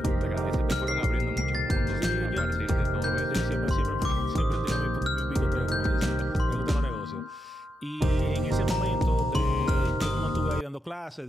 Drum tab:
RD |----------------|----------------|----------------|xxxxxxxxx-xxx-xx|
HH |xxxxxxxxx-xxx-xx|xxxxxxxxx-xxx-xx|xxxxxxxx--------|----------------|
SD |----o------oo---|----o------oo---|----o---o-------|----o------oo---|
BD |o--o--o---o-----|o-----o-o-o-----|o--o--o-o-------|o-----o-o-o-----|